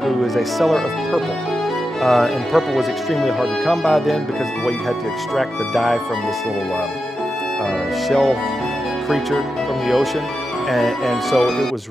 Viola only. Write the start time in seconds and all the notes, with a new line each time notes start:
0.02 C#4
0.26 D4
0.50 E4
0.74 A4
0.97 G#4
1.22 F#4
1.46 G#4
1.68 B4
1.93 A4
2.28 G#4
2.41 F#4
2.76 E4
2.88 F#4
3.01 E4
3.36 G#4
4.31 E3
5.28 E3
6.23 A3
7.18 A3
7.65 B3
8.13 A3
8.60 C#4
9.08 B3
9.56 A3
10.04 C#4
11.00 B3
11.48 B3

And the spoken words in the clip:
who is a seller of purple. Uh, and purple was extremely hard to come by then because of the way you had to extract the dye from this little um, uh, shell creature from the ocean. And, and, so it was